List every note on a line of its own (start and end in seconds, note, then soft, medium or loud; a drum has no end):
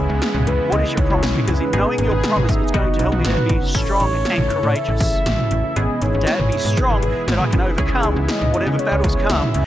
0.00 1.71 C#3 medium
0.00 1.69 E3 medium
0.00 2.71 G#3 medium
0.00 1.71 B3 medium
0.00 1.69 C#4 medium
0.00 1.69 E4 medium
0.00 0.49 G#4 loud
0.00 1.69 G#4 medium
0.09 0.20 C#2 loud
0.09 0.29 D#4 medium
0.22 snare loud
0.22 closed hi-hat medium
0.34 0.46 C#2 loud
0.34 0.45 C#4 medium
0.34 mid tom medium
0.47 0.58 C#2 loud
0.47 0.67 E4 medium
0.47 0.72 B4 medium
0.47 closed hi-hat medium
0.72 0.83 C#2 loud
0.72 0.82 E4 medium
0.72 0.84 D#5 loud
0.72 closed hi-hat medium
0.85 0.95 E4 medium
0.97 1.09 C#2 loud
0.97 1.07 D#4 medium
0.97 1.44 C#5 loud
0.97 kick medium
0.97 closed hi-hat medium
1.10 1.21 C#2 loud
1.10 1.30 E4 medium
1.23 1.34 B1 loud
1.23 snare loud
1.23 closed hi-hat medium
1.35 1.45 E4 medium
1.35 mid tom medium
1.48 1.59 C#2 medium
1.48 1.58 E4 medium
1.48 1.95 B4 loud
1.48 closed hi-hat medium
1.61 1.71 C#4 medium
1.73 1.84 G#1 loud
1.73 2.73 B2 medium
1.73 2.73 D#3 medium
1.73 2.72 B3 medium
1.73 1.83 C#4 loud
1.73 3.73 D#4 medium
1.73 2.72 D#4 medium
1.73 2.73 G#4 medium
1.73 2.72 G#4 medium
1.73 closed hi-hat medium
1.86 1.96 D#4 medium
1.98 2.10 G#1 loud
1.98 2.08 C#4 medium
1.98 2.50 B4 loud
1.98 closed hi-hat medium
2.11 2.22 G#1 loud
2.11 2.31 D#4 medium
2.24 snare loud
2.24 closed hi-hat medium
2.36 2.47 G#1 medium
2.36 2.46 C#4 medium
2.36 mid tom medium
2.49 2.60 G#1 loud
2.49 2.69 D#4 medium
2.49 2.73 E5 loud
2.49 kick medium
2.49 closed hi-hat medium
2.74 2.85 B1 loud
2.74 3.73 C#3 medium
2.74 3.74 F#3 medium
2.74 3.73 B3 medium
2.74 2.84 D#4 medium
2.74 3.73 D#4 medium
2.74 3.73 F#4 medium
2.74 3.21 D#5 medium
2.74 kick loud
2.74 closed hi-hat medium
2.87 2.97 D#4 medium
2.99 3.10 B1 loud
2.99 3.09 C#4 medium
2.99 closed hi-hat medium
3.12 3.23 B1 loud
3.12 3.32 D#4 medium
3.12 mid tom medium
3.24 3.36 G#1 loud
3.24 3.71 B4 medium
3.24 snare loud
3.24 closed hi-hat medium
3.37 3.47 D#4 medium
3.37 mid tom medium
3.49 3.61 A1 medium
3.49 3.60 D#4 medium
3.49 kick loud
3.49 closed hi-hat medium
3.62 3.72 C#4 medium
3.75 3.86 A1 loud
3.75 5.74 C#3 medium
3.75 5.72 C#4 medium
3.75 3.95 C#4 medium
3.75 5.72 E4 medium
3.75 5.72 A4 medium
3.75 3.98 C#5 loud
3.75 kick loud
3.75 closed hi-hat medium
3.75 crash medium
4.00 4.11 A1 loud
4.00 4.10 D#4 medium
4.00 4.77 C#5 loud
4.00 closed hi-hat medium
4.12 4.24 A1 medium
4.12 4.23 C#4 medium
4.25 4.35 E4 medium
4.25 snare loud
4.25 closed hi-hat medium
4.37 4.49 A1 medium
4.37 4.48 D#4 medium
4.37 mid tom medium
4.50 4.70 E4 medium
4.50 closed hi-hat medium
4.63 4.74 A2 medium
4.75 4.86 C#4 medium
4.75 5.00 E5 loud
4.75 closed hi-hat medium
4.88 4.99 A1 loud
4.88 4.98 E4 medium
5.00 5.12 A1 loud
5.00 5.21 G#4 medium
5.00 5.78 E5 loud
5.00 kick medium
5.00 closed hi-hat medium
5.26 5.37 A1 loud
5.26 5.36 F#4 medium
5.26 snare loud
5.26 closed hi-hat medium
5.38 5.49 E4 medium
5.38 mid tom medium
5.51 5.62 A1 loud
5.51 5.61 C#4 medium
5.51 closed hi-hat medium
5.64 5.74 E4 medium
5.76 5.88 G#1 loud
5.76 7.76 B2 medium
5.76 9.64 G#3 medium
5.76 7.74 B3 medium
5.76 5.97 C#4 medium
5.76 7.74 E4 medium
5.76 7.74 G#4 medium
5.76 7.76 G#4 medium
5.76 6.03 D#5 loud
5.76 closed hi-hat medium
6.01 6.13 G#1 loud
6.01 6.12 D#4 medium
6.01 6.79 C#5 loud
6.01 closed hi-hat medium
6.14 6.25 G#1 loud
6.14 6.24 C#4 medium
6.27 6.37 E4 medium
6.27 snare loud
6.27 closed hi-hat medium
6.39 6.51 G#1 medium
6.39 6.50 D#4 medium
6.39 mid tom medium
6.52 6.72 E4 medium
6.52 closed hi-hat medium
6.65 6.76 G#2 medium
6.77 6.87 D#4 medium
6.77 7.53 B4 medium
6.77 kick loud
6.77 closed hi-hat medium
6.90 7.01 G#1 loud
6.90 7.00 E4 medium
7.02 7.14 G#1 medium
7.02 7.23 G#4 medium
7.02 closed hi-hat medium
7.28 7.39 G#1 loud
7.28 7.38 F#4 medium
7.28 snare loud
7.28 closed hi-hat medium
7.40 7.50 E4 medium
7.40 mid tom medium
7.52 7.64 G#1 medium
7.52 7.63 C#4 medium
7.52 kick medium
7.52 closed hi-hat medium
7.66 7.76 D#4 medium
7.78 7.89 C#2 loud
7.78 9.64 C#3 medium
7.78 9.64 B3 medium
7.78 7.98 C#4 medium
7.78 9.64 C#4 medium
7.78 9.64 E4 medium
7.78 9.64 G#4 medium
7.78 kick loud
7.78 closed hi-hat medium
8.03 8.15 C#2 loud
8.03 8.13 D#4 medium
8.03 closed hi-hat medium
8.16 8.27 C#2 loud
8.16 8.26 C#4 medium
8.28 8.39 E4 medium
8.28 8.81 D#5 loud
8.28 snare loud
8.28 closed hi-hat medium
8.41 8.52 C#2 medium
8.41 8.51 D#4 medium
8.41 mid tom medium
8.54 8.74 E4 medium
8.54 closed hi-hat medium
8.66 8.78 C#3 medium
8.79 8.89 C#4 medium
8.79 9.31 C#5 loud
8.79 closed hi-hat medium
8.91 9.03 C#2 loud
8.91 9.02 E4 medium
9.04 9.15 C#2 loud
9.04 9.24 G#4 medium
9.04 kick medium
9.04 closed hi-hat medium
9.29 9.41 C#2 medium
9.29 9.39 F#4 medium
9.29 9.64 E5 loud
9.29 snare loud
9.29 closed hi-hat medium
9.42 9.52 E4 medium
9.42 mid tom medium
9.54 9.64 C#2 medium
9.54 9.64 C#4 medium
9.54 closed hi-hat medium